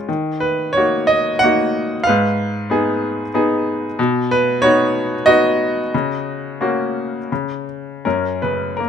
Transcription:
grand piano
Already playing: C#3
0.09 D#3
0.40 B4
0.73 A#3 C#5
0.77 D#4 F#4
1.07 D#5
1.39 A#3 F#5
1.44 D#4 F#4
2.04 B4 F5
2.09 G#2
2.70 B3 D#4 G#4
3.34 B3 D#4 G#4
3.99 B2
4.31 B4
4.62 B3 D#4 F#4 C#5
5.26 B3 D#4 F#4 D#5
5.94 C#3
6.61 A#3 C#4 F#4
7.32 C#3
8.05 F#2 C#4 A#4
8.42 C#3 B4
8.77 A#3 A#4

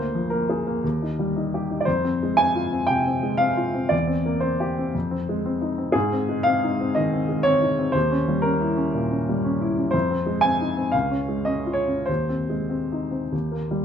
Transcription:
grand piano
Already playing: D2 A#3 C5
0.15 F3
0.30 A#3 A#4
0.49 G#4
0.67 A#3
0.84 D#2
1.02 D#4
1.19 G3
1.36 D#4
1.54 G4
1.70 D#4
1.80 D5
1.85 F2 C5
2.04 C4
2.23 G#3
2.37 C4 G#5
2.55 F4
2.72 C4
2.87 C3 G5
3.06 C4
3.23 G#3
3.38 C4 F5
3.57 F4
3.74 C4
3.89 E2 D5
4.07 C4
4.25 A#3
4.40 C4 C5
4.60 G4
4.78 C4
4.95 F2
5.11 C4
5.29 G#3
5.46 C4
5.61 D#4
5.78 C4
5.92 G#2 G#4
6.12 C4
6.29 G#3
6.43 C4 F5
6.63 D#4
6.80 C4
6.95 D#3 D#5
7.13 C4
7.29 G#3
7.43 C4 C#5
7.62 D#4
7.79 C4
7.92 D#2 C5
8.12 C#4
8.28 G3
8.42 C#4 A#4
8.61 E4
8.77 C#4
8.94 A#2
9.12 C#4
9.29 G3
9.44 C#4
9.61 E4
9.78 C#4
9.91 F2 C5
10.11 C4
10.26 G#3
10.41 C4 G#5
10.61 D#4
10.77 C4
10.92 C#2 F5
11.11 C#4
11.28 G#3
11.45 C#4 D#5
11.66 F4
11.73 C#5
11.88 C#4
12.06 D#2 C5
12.29 C4
12.50 G#3
12.70 C4
12.92 D#4
13.11 C4
13.32 D#2
13.52 A#3
13.71 G3

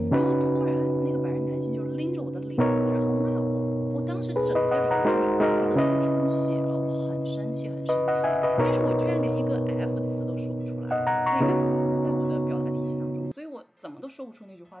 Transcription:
reed electric piano
Already playing: F#2 E3 A#3 C#4 A#4
0.11 C#3 C#4 D#4 F#4 B4
2.58 B2 B3 D#4 A#4 C#5
4.36 G#4 B4
4.55 B4 D#5
4.71 D#5 F#5
4.91 F#5 A#5
5.05 G#3 D#4 F#4 A#4 C5
5.40 G#3 D#4 F#4 A#4 D#5
5.75 C#3 C#4 E4 B4 D#5
7.89 B4 D#5
8.08 D#5 F#5
8.24 E5 G#5
8.43 B4 D#5
8.58 B2 B3 D#4 A#4 C#5
10.91 D#5 F#5
11.07 F#5 A#5
11.26 A#5 C#6
11.40 C#3 B3 D#4 F4 C#5
11.49 F#4

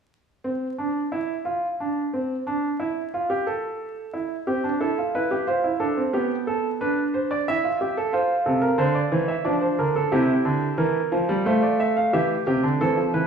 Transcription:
grand piano
0.44 C4
0.78 D4
1.12 E4
1.45 F4
1.80 D4
2.13 C4
2.46 D4
2.79 E4
3.13 F4
3.29 G4
3.46 A4
4.14 E4
4.47 C4 G4
4.64 D4
4.80 E4 A4
4.98 F4
5.15 E4 B4
5.31 G4
5.47 F4 C5
5.64 E4
5.80 D4 A4
5.97 C4
6.13 B3 G4
6.47 A4
6.81 D4 B4
7.14 C5
7.31 D5
7.48 E4 E5
7.64 F4
7.81 G4
7.97 A4
8.13 F4 C5
8.46 C3 A4
8.62 A#4
8.78 D3 C5
8.95 D5
9.12 E3 C5
9.28 E5
9.45 F3 D4 D5
9.61 C5
9.79 D3 A#4
9.96 A4
10.12 C3 E4 G4
10.45 D3
10.78 E3 A#4
11.12 F3
11.29 G3
11.46 A3 F4 C5
11.62 D5
11.80 E5
11.97 F5
12.13 E3 G4 E5
12.47 C3 G4
12.63 D3
12.81 E3 C4 A4
12.97 F3
13.14 E3 B4

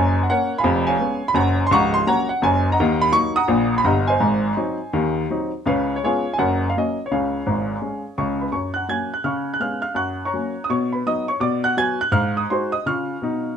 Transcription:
upright piano
Already playing: F#1 F#2 C#5 G#5
0.23 F#5
0.30 A#3 C#4 A#4 C#5 F#5
0.58 F5 G#5 B5
0.64 F1 F2
0.87 C#5 F5 G#5
0.99 G#3 B3 C#4
1.28 B5
1.34 F#1 F#2 C#5 F#5 A#5
1.67 C6
1.71 C#1 C#2 F#5 A#5 C#6
1.94 C6
2.07 F#3 A#3 C#4 C#5 F#5 A#5
2.29 F#5
2.42 F#1 F#2 C#5 G#5
2.72 D#5 F#5 A#5
2.80 D#2 D#3
3.02 B5
3.12 F#3 A#3 D#4 C#6
3.36 F#5 A#5 D#6
3.48 A#1 A#2
3.78 B5
3.84 G1 G2 D#5 F#5 A#5
4.07 C5 D#5 G#5
4.20 G#1 G#2
4.57 F#3 C4 D#4
4.93 D#2 D#3
5.30 F#3 C4 D#4
5.66 C#2 C#3 B4 C#5 F5
5.96 C#5
6.04 G#3 B3 C#4 F4 G#4 C#5
6.33 G#5
6.38 F#1 F#2 A#4 C#5 F#5
6.70 F5
6.77 F#3 A#3 C#4 D#5
7.06 C#5
7.11 C#2 C#3 G#4 C#5 F5
7.47 G#1 G#2
7.82 G#3 C#4
8.18 C#2 C#3 C#5 C#6
8.41 B4 B5
8.52 F#2 C#5 C#6
8.74 F#5 F#6
8.88 F#3 A#3 C#4 G#5 G#6
9.14 F#6
9.24 C#3 F5 C#6 F6
9.54 F#6
9.60 G#3 B3 C#4 F5 F6
9.82 F5 F6
9.95 F#2 F#5 C#6 F#6
10.25 C#5 A#5 C#6
10.34 F#3 A#3 C#4
10.64 D#6
10.69 B2 C#5 C#6
10.93 B4 B5
11.06 F#3 B3 D#4 D#5 D#6
11.28 C#5 C#6
11.40 B2 D5 D6
11.64 F#5 F#6
11.77 F#3 B3 F#4 G#5 G#6
12.01 F#6
12.12 G#2 F5 F6
12.37 D#6
12.50 G#3 D#4 F#4 C5 C6
12.72 D#5 D#6
12.86 C#3 F4 F5 C#6 F6
13.22 B2 D#4

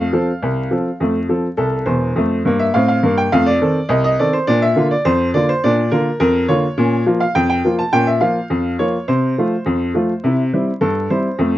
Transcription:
upright piano
Already playing: F5
0.13 F3 C4 A4
0.42 C2
0.71 F3 C4 A4
1.00 F2 A3
1.29 F3 C4 A4
1.57 C2 A4
1.86 E1 E2 C5
2.16 F2 A3
2.45 G2 A#3
2.59 E5
2.74 A2 C4 F5
2.88 F5
3.03 G2 A#3
3.18 G5
3.32 F2 A3 F5
3.46 D5
3.61 D#3 C4 A4
3.89 C2 D#5
4.04 D#5
4.19 D#3 C4 A4 D5
4.33 C5
4.47 A#2 D4 D5
4.62 E5
4.76 D3 A#3 F4
4.91 D5
5.05 F2 C5
5.34 D3 A#3 F4 D5
5.49 C5
5.64 A#2 D4 D5
5.91 D3 A#3 F4 A#4
6.20 F2 A#4
6.48 D3 A#3 F4 C#5
6.78 A#2 C#4
7.06 F3 A#3 F4
7.20 F5
7.35 F2 G5
7.50 G5
7.65 F3 A#3 F4
7.79 A5
7.93 A#2 C#4 G5
8.07 E5
8.21 F3 A#3 F4 F5
8.50 F2
8.79 F3 A#3 F4 C#5
9.08 C3 C5
9.38 F3 A3 F4
9.66 F2
9.94 F3 A3 F4
10.24 C3 E4
10.54 G3 C4 E4
10.81 G2 A4
11.10 G3 C4 E4 C5
11.39 F2 A3

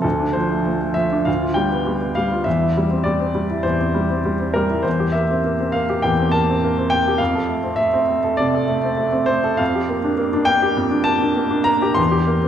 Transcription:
grand piano
0.02 D2 A4
0.20 D4
0.33 F3 C5
0.51 A3
0.66 F3
0.81 A3
0.94 F3 E5
1.12 D4
1.25 D2 F5
1.43 F4
1.54 G3 G5
1.72 B3
1.87 G3
2.02 B3
2.15 G3 F5
2.32 F4
2.44 E2 E5
2.62 E4
2.77 G3
2.91 C4
3.04 G3 D5
3.20 C4
3.35 G3
3.51 E4
3.63 E2 C5
3.81 C4
3.95 G3
4.10 C4
4.25 G3
4.40 C4
4.54 G3 A#4
4.70 E4
4.83 E2 C5
5.00 G4
5.12 A#3 E5
5.31 C4
5.45 A#3
5.60 C4
5.72 A#3 F5
5.89 G4
6.02 E2 G5
6.19 C4
6.31 A#3 A5
6.50 C4
6.64 A#3
6.78 C4
6.90 A#3 G5
7.08 G4
7.18 F2 F5
7.35 A4
7.49 A3
7.64 C4
7.76 A3 E5
7.93 C4
8.08 A3
8.24 A4
8.37 C3 D5
8.55 A4
8.68 A3
8.83 C4
8.97 A3
9.12 C4
9.26 A3 C5
9.44 A4
9.57 F2 F5
9.75 G4
9.89 A#3
10.04 D4
10.18 A#3
10.33 D4
10.45 A#3 G5
10.62 G4
10.77 F2
10.91 D4
11.04 A#3 A5
11.21 D4
11.36 A#3
11.51 D4
11.64 A#3 A#5
11.82 G4
11.94 E2 C6
12.11 G4
12.27 A#3
12.43 C4

